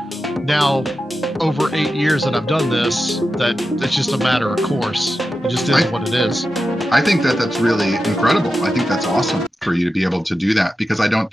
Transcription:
Already playing: F3 G#3 C4 D#4 F4 C5, riser
0.11 G#4, open hi-hat
0.24 F4 F5, snare
0.36 C4, kick
0.49 G4 C5 G5
0.61 G4, open hi-hat
0.74 D#4
0.86 C5, kick, snare
0.98 G#5
1.11 F4, open hi-hat
1.23 C5, snare
1.35 G#4, kick
1.48 C5
1.60 G4, snare, open hi-hat
1.73 D#4 G4 G5
1.85 C5, kick, snare
1.97 G#5
2.10 G4, open hi-hat
2.22 G#4 C5 G#5
2.35 G#4, kick
2.47 C5
2.59 F4 G#4 F5, snare, open hi-hat
2.72 D#4
2.84 C4 F4 C5, kick, snare
2.97 G#5
3.09 G#4, open hi-hat
3.22 F4
3.33 G#3 G4 G#4, kick
3.46 F4
3.58 F4, snare, open hi-hat
3.71 D#4
3.83 C5, kick, snare
3.96 G#5
4.08 G#4, open hi-hat
4.20 C4 F4 C5, snare
4.33 C4, kick
4.45 C4 C5
4.57 G4, snare, open hi-hat
4.70 D#4
4.82 C5, kick, snare
4.95 G#5
5.07 F4, open hi-hat
5.20 C5, snare
5.32 G#4, kick
5.45 C5
5.57 G4, snare, open hi-hat
5.69 C4 D#4 C5
5.81 C5, kick, snare
5.94 G#5
6.06 F4, open hi-hat
6.19 C4 C5
6.31 D#4, kick
6.44 F4
6.56 A#3 A#4 C5, snare, open hi-hat
6.69 C5
6.81 F3 C#4 F4 A#4 C#5 C6, kick, snare
6.94 G#5
6.98 C#4
7.05 G#4, snare, open hi-hat
7.18 F4
7.30 A#3 G4 A#4, kick, snare
7.43 F4
7.55 F4, snare, open hi-hat
7.68 D#4
7.80 C#4 F4 C#5, kick, snare
7.92 G#5
8.05 G#4, snare, open hi-hat
8.17 F4
8.29 A#3 G4 A#4, kick, snare
8.42 F4
8.54 F4, snare, open hi-hat
8.67 D#4
8.79 C#4 F4 C#5, kick, snare
8.92 G#5
9.04 G#4, snare, open hi-hat
9.16 F4
9.28 A#3 G4 A#4, kick, snare
9.41 F4

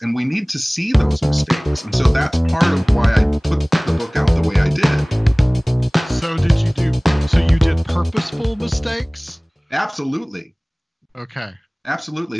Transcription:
0.94 D2, kick, closed hi-hat
1.11 closed hi-hat
1.22 D2, closed hi-hat
1.38 closed hi-hat
1.51 snare, clap
1.65 D2, closed hi-hat
1.77 closed hi-hat
1.93 B1, closed hi-hat
2.05 D2, kick, closed hi-hat
2.21 closed hi-hat
2.33 E2, closed hi-hat
2.49 closed hi-hat
2.61 F#2, snare, clap
2.76 closed hi-hat
2.89 C#2, kick, closed hi-hat
3.04 kick, closed hi-hat
3.17 D2, kick, closed hi-hat
3.33 closed hi-hat
3.45 D2, closed hi-hat
3.60 closed hi-hat
3.73 snare, clap
3.88 E2, closed hi-hat
4.00 closed hi-hat
4.15 D2, closed hi-hat
4.28 E2, kick, closed hi-hat
4.43 closed hi-hat
4.55 D2, kick, closed hi-hat
4.71 closed hi-hat
4.83 D2, snare, clap
4.99 closed hi-hat
5.11 A1, closed hi-hat
5.27 kick, closed hi-hat
5.39 B1, kick, closed hi-hat
5.55 closed hi-hat
5.67 B1, closed hi-hat
5.82 closed hi-hat
5.95 snare, clap
6.10 B1, closed hi-hat
6.22 closed hi-hat
6.38 F#1, closed hi-hat
6.50 A1, kick, closed hi-hat
6.66 closed hi-hat
6.78 B1, closed hi-hat
6.93 closed hi-hat
7.06 D2, snare, clap
7.21 closed hi-hat
7.33 E2, kick, closed hi-hat
7.49 kick, closed hi-hat
7.61 E2, kick, closed hi-hat
7.77 closed hi-hat
7.89 E2, closed hi-hat
8.05 closed hi-hat
8.17 snare, clap
8.32 D2, closed hi-hat
8.44 kick, closed hi-hat
8.60 E2, closed hi-hat
8.72 D2, kick, closed hi-hat
8.88 closed hi-hat
8.99 D2, kick, closed hi-hat
9.15 closed hi-hat
9.28 E2, snare, clap
9.43 closed hi-hat
9.55 D2, closed hi-hat
9.71 kick, closed hi-hat

